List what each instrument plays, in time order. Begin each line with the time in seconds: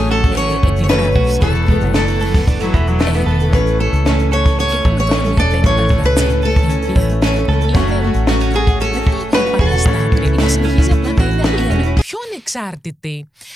Already playing: fingered electric bass A1, nylon-string guitar C#3 C#4 A4, clean electric guitar A3, grand piano A3 C#4 F#4 C#5
0.09 nylon-string guitar F#3 A3 C#4 A4, clean electric guitar F#4, steel-string acoustic guitar A4
0.22 nylon-string guitar F#3 A3 C#4 A4, kick, shaker
0.37 clean electric guitar C#4, steel-string acoustic guitar C#5, shaker
0.49 nylon-string guitar F#3 A3 C#4 A4, shaker
0.63 fingered electric bass F#1, clean electric guitar A3, kick
0.76 shaker
0.84 steel-string acoustic guitar C#5
0.89 nylon-string guitar F#2 C#3 F#3 A3 C#4 A4, grand piano A3 C#4 F#4 C#5, steel-string acoustic guitar B4, snare, shaker
1.02 nylon-string guitar F#3 A3 C#4 A4, shaker
1.14 fingered electric bass B1, nylon-string guitar F#3 A3 C#4 A4, clean electric guitar F#4, kick
1.27 nylon-string guitar F#3 A3 C#4 A4, shaker
1.40 fingered electric bass E1, nylon-string guitar E2 B2 E3 A3 B3 A4, grand piano A3 B3 E4, steel-string acoustic guitar A4, kick, shaker
1.44 grand piano B4
1.55 shaker
1.67 nylon-string guitar E3 A3 B3 A4, kick
1.81 fingered electric bass F#1, shaker
1.93 nylon-string guitar E2 B2 E3 A3 B3 A4, clean electric guitar D4, steel-string acoustic guitar A4, snare, shaker
2.08 clean electric guitar E4, shaker
2.19 nylon-string guitar E3 A3 B3 A4, shaker
2.33 nylon-string guitar E3 A3 B3 A4, kick, snare, shaker
2.48 clean electric guitar D4, kick, shaker
2.59 nylon-string guitar E3 A3 B3 A4, cello F#3, clean electric guitar E4, shaker
2.74 fingered electric bass E1, cello E3, clean electric guitar B3, kick, shaker
2.87 cello F#3, shaker
2.99 nylon-string guitar E2 B2 E3 A3 B3 A4, cello A3, clean electric guitar E4, snare, shaker
3.13 nylon-string guitar E3 A3 B3 A4, cello B3, shaker
3.25 fingered electric bass E1, nylon-string guitar E3 A3 B3 A4
3.39 nylon-string guitar E3 A3 B3 A4, shaker
3.51 fingered electric bass A1, nylon-string guitar A2 E3 A3 C#4 A4, grand piano A3 C#4 E4, steel-string acoustic guitar B4, kick, shaker
3.55 grand piano C#5
3.67 shaker
3.78 nylon-string guitar E3 A3 C#4 A4, steel-string acoustic guitar A4
3.93 fingered electric bass C#2, shaker
4.05 nylon-string guitar A2 E3 A3 C#4 A4, snare, shaker
4.19 shaker
4.31 nylon-string guitar E3 A3 C#4 A4, steel-string acoustic guitar C#5, shaker
4.44 nylon-string guitar A3 C#4 A4, kick, snare, shaker
4.59 clean electric guitar B3, steel-string acoustic guitar C#5, shaker
4.70 nylon-string guitar A3 C#4 A4, shaker
4.85 fingered electric bass A1, clean electric guitar A3, kick, shaker
4.98 steel-string acoustic guitar C#5, shaker
5.10 nylon-string guitar A2 E3 A3 C#4 A4, snare, shaker
5.24 nylon-string guitar A3 C#4 A4, shaker
5.37 fingered electric bass E1, nylon-string guitar E3 A3 C#4 A4, steel-string acoustic guitar D5, kick
5.50 nylon-string guitar A3 C#4 A4, shaker
5.62 fingered electric bass A1, nylon-string guitar A2 E3 A3 C#4 A4, grand piano A3 C#4 E4, kick, shaker
5.66 steel-string acoustic guitar C#5, grand piano C#5
5.77 shaker
5.89 nylon-string guitar E3 A3 C#4 A4, kick, shaker
6.03 fingered electric bass C#2, steel-string acoustic guitar B4, shaker
6.17 nylon-string guitar A2 E3 A3 C#4 A4, snare, shaker
6.30 shaker
6.42 nylon-string guitar E3 A3 C#4 A4, steel-string acoustic guitar A4, shaker
6.56 nylon-string guitar A3 C#4 A4, kick, shaker
6.70 clean electric guitar C#4, shaker
6.82 nylon-string guitar A3 C#4 A4, shaker
6.95 fingered electric bass A1, grand piano A3 C#4 E4 C#5, clean electric guitar A3, kick
7.09 shaker
7.22 nylon-string guitar A2 E3 A3 C#4 A4, snare, shaker
7.35 nylon-string guitar A3 C#4 A4, shaker
7.48 fingered electric bass C#2, nylon-string guitar E3 A3 C#4 A4
7.61 nylon-string guitar A3 C#4 A4, shaker
7.73 fingered electric bass F#1, nylon-string guitar F#2 C#3 F#3 A3 C#4, grand piano A3 C#4 F#4, kick, shaker
7.77 nylon-string guitar F#4, grand piano C#5
7.88 shaker
8.00 nylon-string guitar F#3 A3 C#4 F#4
8.14 fingered electric bass A1, shaker
8.27 nylon-string guitar F#2 C#3 F#3 A3 C#4 F#4, clean electric guitar B3, steel-string acoustic guitar F#4, snare, shaker
8.40 clean electric guitar C#4, shaker
8.53 nylon-string guitar F#3 A3 C#4 F#4, steel-string acoustic guitar G#4, shaker
8.66 nylon-string guitar F#3 A3 C#4 F#4, kick, shaker
8.80 clean electric guitar C#4, steel-string acoustic guitar A4, shaker
8.93 nylon-string guitar F#3 A3 C#4 F#4, shaker
9.06 fingered electric bass F#1, clean electric guitar A3, kick
9.20 shaker
9.32 nylon-string guitar F#2 C#3 F#3 A3 C#4 F#4, steel-string acoustic guitar B4, snare, shaker
9.46 nylon-string guitar F#3 A3 C#4 F#4, shaker
9.59 fingered electric bass E1, nylon-string guitar F#3 A3 C#4 F#4, steel-string acoustic guitar A4, kick
9.72 nylon-string guitar F#3 A3 C#4 F#4, shaker
9.84 fingered electric bass A1, nylon-string guitar A2 E3 A3 C#4, grand piano A3 C#4 E4 C#5, kick, shaker
9.88 nylon-string guitar E4
9.99 shaker
10.12 nylon-string guitar E3 A3 C#4 E4, kick, shaker
10.25 fingered electric bass C#2, shaker
10.38 nylon-string guitar A2 E3 A3 C#4 E4, snare, shaker
10.52 shaker
10.64 nylon-string guitar E3 A3 C#4 E4, shaker
10.78 nylon-string guitar A3 C#4 E4, kick, snare, shaker
10.91 clean electric guitar A3, kick, shaker
11.04 nylon-string guitar A3 C#4 E4, shaker
11.17 fingered electric bass A1, clean electric guitar E3, steel-string acoustic guitar F#4, kick, shaker
11.31 shaker
11.44 nylon-string guitar A2 E3 A3 C#4 E4, steel-string acoustic guitar F#4, snare, shaker
11.57 nylon-string guitar A3 C#4 E4, shaker
11.70 fingered electric bass E1, nylon-string guitar E3 A3 C#4 E4, shaker
11.83 nylon-string guitar A3 C#4 E4, shaker
11.97 fingered electric bass A1, steel-string acoustic guitar A4, kick, crash